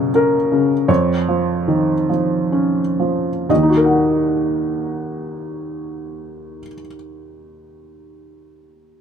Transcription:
0.00 0.85 F#2 soft
0.00 0.92 B2 soft
0.00 0.52 C#3 soft
0.00 0.10 F#4 medium
0.14 0.73 C#4 soft
0.14 0.85 A#4 medium
0.52 0.89 C#3 soft
0.88 3.45 F2 soft
0.88 3.45 C#5 medium
1.28 1.93 F3 soft
1.68 2.09 D#3 soft
2.09 2.81 F3 soft
2.52 3.29 C#4 soft
3.00 3.49 F3 soft
3.49 6.59 D#2 soft
3.49 6.60 D#5 soft
3.56 6.66 D#3 soft
3.63 6.73 D#4 soft
3.69 6.79 F#4 soft
3.77 6.87 A#4 soft
3.84 6.94 F#5 soft

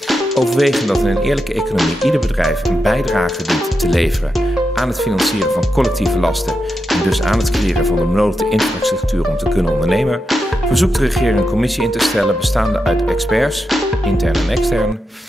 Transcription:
0.00 0.17 A4 medium
0.00 closed hi-hat medium
0.09 snare loud
0.09 clap loud
0.09 closed hi-hat medium
0.20 0.40 G4 medium
0.31 closed hi-hat medium
0.37 closed hi-hat medium
0.42 0.92 F4 medium
0.42 closed hi-hat soft
0.47 closed hi-hat soft
0.52 closed hi-hat medium
0.60 closed hi-hat medium
0.67 closed hi-hat medium
0.74 snare medium
0.74 closed hi-hat medium
0.81 closed hi-hat medium
0.88 closed hi-hat soft
0.95 2.19 D1 loud
0.95 1.15 F4 loud
0.95 closed hi-hat medium
1.16 1.36 C5 medium
1.38 closed hi-hat medium
1.59 1.79 A4 medium
1.79 snare loud
1.79 clap loud
1.79 closed hi-hat medium
2.01 2.41 C5 loud
2.01 closed hi-hat medium
2.23 2.64 D1 loud
2.23 closed hi-hat medium
2.44 2.64 D5 medium
2.44 closed hi-hat medium
2.65 3.27 D1 loud
2.65 2.85 F4 medium
2.65 closed hi-hat medium
2.86 3.06 C5 medium
3.08 3.58 A4 medium
3.08 closed hi-hat medium
3.29 closed hi-hat soft
3.34 closed hi-hat medium
3.40 closed hi-hat medium
3.45 closed hi-hat medium
3.50 snare loud
3.50 clap loud
3.50 closed hi-hat medium
3.61 3.81 G4 medium
3.72 3.92 D1 loud
3.72 closed hi-hat medium
3.82 4.32 F4 medium
3.93 4.03 D2 loud
3.93 closed hi-hat medium
4.04 4.14 D1 loud
4.14 4.35 D1 loud
4.14 closed hi-hat medium
4.35 5.59 G1 loud
4.35 4.55 F4 loud
4.35 closed hi-hat medium
4.57 4.76 C5 medium
4.78 closed hi-hat medium
4.99 5.19 A#4 medium
5.20 snare loud
5.20 clap loud
5.20 closed hi-hat medium
5.42 5.82 C5 medium
5.42 closed hi-hat medium
5.63 6.04 G1 loud
5.63 closed hi-hat medium
5.84 6.04 D5 medium
5.84 closed hi-hat medium
6.06 7.08 G1 loud
6.06 6.25 F4 loud
6.06 closed hi-hat medium
6.27 6.47 A#4 medium
6.48 6.98 A4 medium
6.48 closed hi-hat medium
6.70 closed hi-hat medium
6.77 closed hi-hat medium
6.84 closed hi-hat medium
6.90 snare loud
6.90 clap medium
6.90 closed hi-hat medium
7.01 7.21 G4 medium
7.12 7.32 G1 loud
7.12 cross-stick loud
7.12 closed hi-hat medium
7.17 closed hi-hat medium
7.23 7.73 F4 medium
7.23 closed hi-hat soft
7.28 closed hi-hat soft
7.33 7.44 G1 loud
7.33 closed hi-hat medium
7.40 7.54 G1 loud
7.40 closed hi-hat medium
7.48 closed hi-hat medium
7.55 7.75 G1 loud
7.55 snare medium
7.55 closed hi-hat medium
7.62 closed hi-hat medium
7.69 closed hi-hat soft
7.76 9.00 D1 loud
7.76 7.96 F4 loud
7.97 8.17 C5 medium
8.40 8.59 A4 medium
8.60 snare loud
8.60 clap loud
8.82 9.22 C5 medium
9.04 9.44 D1 loud
9.25 9.44 D5 medium
9.46 10.07 D1 loud
9.46 9.66 F4 medium
9.67 9.87 C5 medium
9.89 10.39 A4 medium
10.30 snare loud
10.30 clap loud
10.42 10.62 G4 medium
10.52 10.73 D1 loud
10.52 cross-stick loud
10.63 11.13 F4 medium
10.74 10.84 D2 loud
10.84 10.94 D1 loud
10.95 11.15 D1 loud
10.95 cross-stick medium
11.16 12.40 G1 loud
11.16 11.36 F4 loud
11.37 11.57 C5 medium
11.80 12.00 A#4 medium
12.01 snare loud
12.01 clap loud
12.23 12.63 C5 loud
12.44 12.85 G1 loud
12.65 12.85 D5 medium
12.87 13.89 G1 loud
12.87 13.06 F4 loud
13.08 13.27 A#4 medium
13.29 13.79 A4 medium
13.71 snare loud
13.71 clap loud
13.82 14.02 G4 medium
13.93 14.13 G1 loud
13.93 cross-stick loud
14.04 14.54 F4 medium
14.14 14.24 G1 loud
14.25 14.35 G1 loud
14.35 14.56 G1 loud
14.35 snare medium
14.57 14.92 D1 loud
14.57 14.76 F4 loud
14.57 closed hi-hat medium
14.78 14.92 C5 medium

